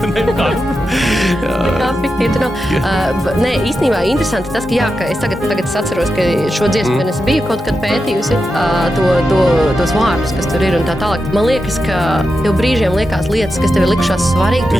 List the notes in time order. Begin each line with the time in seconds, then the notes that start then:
Already playing: C#3 F3 G#3 C#4 F4 G#4 C#5 G#5
0.15 F1 F2 G#3 C#4 F4 G#4
0.36 F1 F2 G#3 A#3 G#4 A#4 C#5
0.58 G#3 G#4 C#5
0.76 F1 F2 G#3 F4 G4 G#4
0.81 G3
0.98 F1 F2 C#3 F3 G#3 C#4 F4 G#4 C#5 F5 G#5
1.20 F1 F2 G#3 C#4 F4
1.42 C#4
1.62 F1 F2 G#3 G#4 C#5 G#5
1.84 C#5 G#5
2.05 G#4 G#5
2.26 F1 F2 F3 G#3 G#4 C#5 C#6
2.48 G#3
2.61 C6
2.69 F1 F2 G#3 C#4 F4 G#4 A#5
2.90 F1 F2 C#3 F3 G#3 C#4 F4 G#4 C#5 G#5
3.11 C#5
3.23 G3 G4 A#5
3.32 F1 F2 G#3 F4 G#4 G#5
3.52 G#1 G#2 C3 G#3 C4 G#4 A#4 D#5 G#5
3.57 A#3
3.74 G#1 G#2 D#3 A#3 C4 G#4 A#4
3.95 G#3 A#3 A#4
4.16 G#1 G#2 C3 G#3 C4 D#4 G#4 C5 D#5 G#5
4.38 G#4
4.47 C#4 C#5
4.56 C4 C5
4.78 G#1 G#2 A#3 C4 G#4 A#4 D#5
5.00 D#3
5.10 C4 C5
5.19 G#1 G#2 G#3 A#3 C4 D#4 A#4 C5
5.40 G#1 G#2 C3 G#3 C4 G#4 C5 D#5 G#5
5.61 G3 G4 G#4
5.81 G#1 G#2 F3 C4 D#4 F4 C5
6.02 G#1 G#2 D#3 G#3 C4 D#4 G#4 D#5 G#5
6.24 G#1 G#2 D#3 C4 G#4
6.45 G#3
6.65 G#1 G#2 C4 G#4 C5 D#5 F5
6.86 G#4 D#5
7.07 C5 C#5
7.26 G#1 G#2 C4 G#4 C5 D#5
7.48 D#3
7.68 G#1 G#2 G#3 C4 D#4 C5
7.87 G#1 G#2 C#3 C4 C#4 G#4 C5 D#5 F5
8.09 C#4 G#4
8.20 D#3 D#4
8.30 G#1 G#2 F3 C4 D#4 F4 C5
8.50 C2 C3 D#3 G3 C4 D#4 G4 D#5 G5
8.54 G3
8.71 G3 C4 G4
8.90 G3 G4
9.12 D#3 G3 C4 D#4 G4 C5 D#5 G5
9.33 G4
9.45 A#3 A#4
9.53 G#3 G#4 C5
9.74 D#3 G3 C4 D#4 G4 D#5 G5
10.04 F3 F4
10.14 D#3 G3 D#4
10.35 C#2 C#3 D#3 G3 C4 G4 C5 G5
10.39 D#4 D#5
10.79 F3 F4 C5
10.99 D#2 D#3 G3 A#3 D#4 G4 D#5 G5
11.03 D#5
11.21 G3
11.43 D#4
11.64 G4 G5
11.85 D#5 G5
12.06 G5
12.26 D#3 C6
12.48 G3
12.61 A#5
12.68 D#4 G#5
12.91 D#3 D#4 G4 D#5
13.13 D#5
13.33 F3 G3 G4 G5
13.41 G#3
13.46 C4
13.50 F4 C6
13.55 F1 F2 F3 C4 F4 G#4 C5 C6
13.74 F3 C4 F4 G#4
13.95 F3 G#3 C4 D4 F4 G#4 D5 D6
14.15 F1 F2 F3 C4 F4 G#4 C5 C6
14.35 F4 G#4
14.40 F3 C4
14.57 F3 G#3 A#3 C4 F4 G#4 A#4 A#5